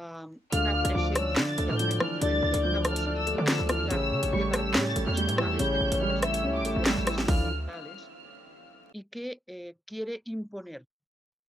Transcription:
0.52 D2 D3 D4 D5 F5 F6, closed hi-hat
0.85 C#2, closed hi-hat
0.95 D2 F3 D6
1.15 C#5 E6, cross-stick, closed hi-hat
1.36 D3 D4, snare, clap
1.48 A6
1.58 D2 A3, closed hi-hat
1.69 A2 F6
1.79 F3 G6, closed hi-hat
1.91 closed hi-hat
2.00 E3 F6, cross-stick
2.21 D2 D3 D5 A6, closed hi-hat
2.43 D2
2.54 D2, closed hi-hat
2.64 F3 G6
2.85 A4 F6, cross-stick, closed hi-hat
2.96 closed hi-hat
3.06 D4
3.17 E6
3.27 A3, closed hi-hat
3.37 D3 D6
3.48 F3 E6, snare, clap, closed hi-hat
3.59 D2
3.69 E3 F6, cross-stick, closed hi-hat
3.80 E2
3.90 A1 C#3 A3 G4 C#5 E6, closed hi-hat
4.11 C#3
4.23 A1, closed hi-hat
4.32 A1 G3 C#6
4.53 A4 E6, cross-stick, closed hi-hat
4.74 A2 C#4, snare, clap
4.86 A6
4.96 A1 A3, closed hi-hat
5.07 E2 F6
5.17 G3 G6, closed hi-hat
5.28 A2, closed hi-hat
5.38 E3 E6, cross-stick
5.44 E2
5.59 A1 C#3 C#5 G6, closed hi-hat
5.81 A1
5.92 A1, closed hi-hat
6.02 G3 F6
6.22 E5 E6, cross-stick, closed hi-hat
6.34 closed hi-hat
6.44 C#2 C#4
6.56 D6
6.60 A1
6.65 A3, closed hi-hat
6.76 A1 E6
6.86 G3, snare, clap, closed hi-hat
6.97 A1
7.07 E3, cross-stick, closed hi-hat
7.18 snare
7.28 D2 D3 E3 F3 A3 E4 D5 F5 F6, kick, open hi-hat

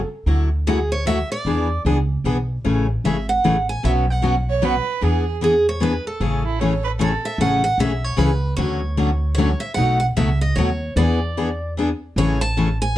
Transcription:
0.26 D2 D3 F#3 A3 E4 F#4
0.67 D3 F#3 A3 E4 F#4 G#4
0.92 C#5
1.06 D3 F#3 A3 E4 F#4 E5
1.32 D5
1.45 E2 E3 B3 D4 G#4
1.85 C#2 E3 B3 D4 G#4
2.24 B1 E3 B3 D4 G#4
2.64 A1 C#3 E3 A3 C#4 G#4
3.04 G#1 C#3 E3 A3 C#4 G#4 E5
3.29 F#5
3.44 A1 C#3 E3 A3 C#4 G#4
3.69 G#5
3.83 B1 B2 F#3 B3 C#4 F#4 E5
4.10 F#5
4.22 B2 F#3 B3 C#4 F#4
4.50 C#5
4.62 B2 F#3 B3 C#4 F#4 B4
5.01 E2 E3 B3 D4 G#4
5.41 E3 B3 D4 G#4
5.69 C#5
5.80 E3 B3 D4 G#4 B4
6.07 A4
6.20 A1 C#3 E3 A3 C#4 G#4
6.45 E4
6.59 C#3 E3 A3 C#4 G#4 C#5
6.84 B4
6.99 C#3 E3 A3 C#4 G#4 A4 C#5
7.25 E5
7.38 A1 C#3 E3 A3 C#4 G#4 F#5
7.64 F#5
7.78 B1 C#3 E3 A3 C#4 G#4 E5
8.04 C#5
8.17 C#2 C#3 E3 A3 C#4 G#4 B4
8.57 D2 D3 F#3 A3 C#4 F#4 C#5
8.97 D3 F#3 A3 C#4 F#4
9.35 D3 F#3 A3 C#5
9.39 C#4 F#4
9.60 E5
9.74 B1 B2 F#3 A3 D#4 F#4 F#5
10.00 F#5
10.16 C#2 B2 F#3 A3 D#4 F#4 E5
10.41 D#5
10.56 D#2 B2 F#3 A3 D#4 F#4 C#5
10.96 E2 E3 B3 D4 G#4 D5
11.37 E3 B3 D4 G#4
11.77 E3 B3 D4 G#4
12.16 A1 C#3 E3 A3 C#4 G#4 C#5
12.41 A5
12.57 C#3 E3 A3 C#4 G#4
12.82 G#5

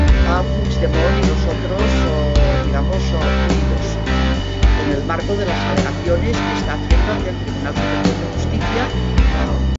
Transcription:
0.07 C2 C3 G3 C4 G4 D5, kick, crash
0.36 C2, crash
0.65 C2, crash
0.93 C2 C3 G3 C4, crash
1.22 C2, snare, crash
1.50 A1, crash
1.78 C2 C3 G3 C4, crash
2.06 C2, crash
2.35 C2 C3 G3 C4, kick, crash
2.63 C2, crash
2.92 C2, crash
3.21 C2 C3 G3 C4, crash
3.49 C2, snare, crash
3.77 A1, crash
4.06 C2 C3 G3 C4, crash
4.34 F#1, snare, crash
4.62 G1 G2 D3 G3 D4 A4, kick, crash
4.91 G1, crash
5.20 G1, crash
5.48 G1 G2 D3 G3, crash
5.76 G1, snare, crash
6.05 E1, crash
6.33 G1 G2 D3 G3, crash
6.62 G1, crash
6.90 G1 G2 D3 G3 B4, kick, crash
7.19 G1, crash
7.47 G1, crash
7.76 G1 G2 D3 G3, crash
8.04 G1, snare, crash
8.33 E1, crash
8.61 G1 G2 D3 G3, crash
8.90 B1, crash
9.17 C2 C3 G3 C4 G4 D5, kick, crash
9.46 C2, crash

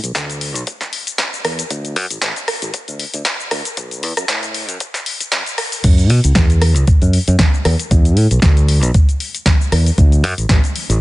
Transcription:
0.03 B1, closed hi-hat, shaker
0.15 D2, kick, snare, closed hi-hat, shaker
0.30 closed hi-hat, shaker
0.41 open hi-hat
0.55 B1, closed hi-hat, shaker
0.67 kick, closed hi-hat, shaker
0.81 snare, closed hi-hat, shaker
0.93 open hi-hat
1.07 closed hi-hat, shaker
1.18 kick, snare, closed hi-hat, shaker
1.34 shaker
1.44 E2, cross-stick, open hi-hat
1.59 closed hi-hat, shaker
1.70 D2, kick, closed hi-hat, shaker
1.85 closed hi-hat, shaker
1.96 F#2, open hi-hat
2.10 A1, closed hi-hat, shaker
2.22 A1, kick, snare, closed hi-hat, shaker
2.36 closed hi-hat, shaker
2.48 cross-stick, open hi-hat
2.62 A1, closed hi-hat, shaker
2.74 kick, closed hi-hat, shaker
2.88 D2, closed hi-hat, shaker
3.00 open hi-hat
3.14 D2, closed hi-hat, shaker
3.25 kick, snare, closed hi-hat, shaker
3.40 shaker
3.51 D2, cross-stick, open hi-hat
3.65 closed hi-hat, shaker
3.77 B1, kick, closed hi-hat, shaker
3.91 closed hi-hat, shaker
4.03 E2, open hi-hat
4.17 F#2, cross-stick, closed hi-hat, shaker
4.28 A2, kick, snare, closed hi-hat, shaker
4.43 closed hi-hat, shaker
4.54 open hi-hat
4.69 F#2, closed hi-hat, shaker
4.80 kick, closed hi-hat, shaker
4.94 snare, closed hi-hat, shaker
5.06 open hi-hat
5.21 muted fingered electric bass stroke, closed hi-hat, shaker
5.32 F#2, kick, snare, closed hi-hat, shaker
5.46 closed hi-hat, shaker
5.58 cross-stick, open hi-hat
5.72 open hi-hat, shaker
5.84 F#2, kick, closed hi-hat, crash, shaker
5.98 closed hi-hat, shaker
6.10 B2, open hi-hat
6.24 C#2, closed hi-hat, shaker
6.35 E2, kick, snare, closed hi-hat, shaker
6.50 closed hi-hat, shaker
6.62 cross-stick, open hi-hat
6.76 C#2, closed hi-hat, shaker
6.87 muted fingered electric bass stroke, kick, closed hi-hat, shaker
7.02 F#2, closed hi-hat, shaker
7.13 open hi-hat
7.28 F#2, closed hi-hat, shaker
7.39 kick, snare, closed hi-hat, shaker
7.54 shaker
7.65 E2, cross-stick, open hi-hat
7.79 closed hi-hat, shaker
7.91 E2, kick, closed hi-hat, shaker
8.05 closed hi-hat, shaker
8.17 A2, open hi-hat
8.31 B1, closed hi-hat, shaker
8.42 D2, kick, snare, closed hi-hat, shaker
8.57 closed hi-hat, shaker
8.69 open hi-hat
8.83 B1, closed hi-hat, shaker
8.94 kick, closed hi-hat, shaker
9.09 closed hi-hat, shaker
9.20 open hi-hat
9.35 closed hi-hat, shaker
9.46 kick, snare, closed hi-hat, shaker
9.61 shaker
9.72 E2, cross-stick, open hi-hat
9.86 open hi-hat, shaker
9.98 D2, kick, closed hi-hat, shaker
10.12 closed hi-hat, shaker
10.23 F#2, open hi-hat
10.38 A1, closed hi-hat, shaker
10.49 A1, kick, snare, closed hi-hat, shaker
10.64 closed hi-hat, shaker
10.76 open hi-hat
10.89 A1, closed hi-hat, shaker

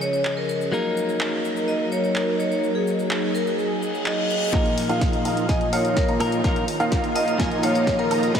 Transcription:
Already playing: C#3 F3 G#3 C#4 F4 G#4 A#4
0.01 C#5, shaker
0.13 C#5, shaker
0.25 clap, shaker
0.37 A#4
0.49 A#4, shaker
0.61 shaker
0.72 F#3 A#3 D#4 A#4, shaker
0.97 shaker
1.09 shaker
1.21 clap, shaker
1.45 shaker
1.56 shaker
1.68 D#5, shaker
1.92 C#5, shaker
2.04 C#5, shaker
2.16 A#4, clap, shaker
2.40 C#5, shaker
2.51 C#5, shaker
2.63 G#4, shaker
2.75 G#4
2.87 shaker
2.99 shaker
3.11 clap, shaker
3.35 A#4, shaker
3.47 shaker
3.58 reverse cymbal, shaker
3.83 shaker
3.94 shaker
4.06 D#5, clap, shaker
4.18 D#5
4.30 shaker
4.42 D#5, shaker
4.53 A#1 A#2 D#3 F3 A#3 D#4 F4 A#4 D#5 F5, kick, snare, closed hi-hat, riser, shaker
4.66 closed hi-hat
4.78 open hi-hat, shaker
4.89 A#1 A#3 D#4 F4 D#5 F5, closed hi-hat, shaker
5.01 kick, snare, closed hi-hat, shaker
5.13 closed hi-hat
5.25 A#1 A#3 D#4 F4 D#5 F5, open hi-hat, shaker
5.37 closed hi-hat, shaker
5.49 A#1 A#3 D#4 F4 D#5 G#5, kick, snare, closed hi-hat, shaker
5.61 closed hi-hat
5.73 A#1 A#3 D#4 F4 C#5 D#5 F5, open hi-hat, shaker
5.85 C#5, closed hi-hat, shaker
5.96 A#4, kick, snare, closed hi-hat, shaker
6.08 A#1 A#3 D#4 F4 D#5 A#5, closed hi-hat
6.20 A#2 F3 A#3 D#4 A#4, open hi-hat, high woodblock, shaker
6.32 closed hi-hat, shaker
6.43 A#1 A#2 F3 A#3 D#4 F4 A#4 F5, kick, snare, closed hi-hat, shaker
6.56 closed hi-hat
6.68 open hi-hat, shaker
6.80 A#1 A#3 D#4 F4 D#5 F5, closed hi-hat, shaker
6.92 kick, snare, closed hi-hat, shaker
7.04 closed hi-hat
7.16 A#1 A#3 D#4 F4 D#5 F5, open hi-hat, shaker
7.28 closed hi-hat, shaker
7.38 A#1 A#2 F3 A#3 D#4 A#4 G#5, kick, snare, closed hi-hat, shaker
7.51 closed hi-hat
7.63 A#1 A#3 D#4 F4 C#5 D#5 F5, open hi-hat, shaker
7.75 C#5, closed hi-hat, shaker
7.87 kick, snare, closed hi-hat, shaker
7.99 A#1 A#3 D#4 F4 A#4 D#5 A#5, closed hi-hat
8.11 A#4, open hi-hat, high woodblock, shaker
8.23 closed hi-hat, shaker
8.34 G#1 G#2 G#3 B3 D#4 B4 D#5, kick, snare, closed hi-hat, shaker

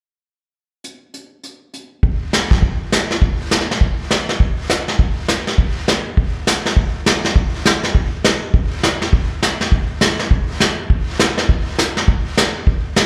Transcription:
0.84 closed hi-hat
1.14 closed hi-hat
1.44 closed hi-hat
1.74 closed hi-hat
2.03 brush sweep, kick
2.33 snare, hi-hat pedal
2.51 kick, snare
2.62 brush sweep, kick
2.92 snare, hi-hat pedal
3.11 snare
3.22 brush sweep, kick
3.51 snare, hi-hat pedal
3.61 snare
3.71 snare
3.81 brush sweep, kick
4.11 snare, hi-hat pedal
4.29 snare
4.40 brush sweep, kick
4.70 snare, hi-hat pedal
4.88 snare
4.99 brush sweep, kick
5.28 snare, hi-hat pedal
5.47 snare
5.58 brush sweep, kick
5.88 snare, hi-hat pedal
6.17 brush sweep, kick
6.47 snare, hi-hat pedal
6.66 snare
6.77 brush sweep, kick
7.06 snare, hi-hat pedal
7.25 snare
7.36 brush sweep, kick
7.66 snare, hi-hat pedal
7.83 snare
7.95 brush sweep, kick
8.24 snare, hi-hat pedal
8.54 brush sweep, kick
8.83 snare, hi-hat pedal
9.02 snare
9.13 brush sweep, kick
9.43 snare, hi-hat pedal
9.61 snare
9.72 brush sweep, kick
10.01 snare, hi-hat pedal
10.19 snare
10.31 brush sweep, kick
10.60 snare, hi-hat pedal
10.90 brush sweep, kick
11.19 snare, hi-hat pedal
11.38 snare
11.49 brush sweep, kick
11.79 snare, hi-hat pedal
11.97 snare
12.08 brush sweep, kick
12.37 snare, hi-hat pedal
12.67 brush sweep, kick
12.96 snare, hi-hat pedal

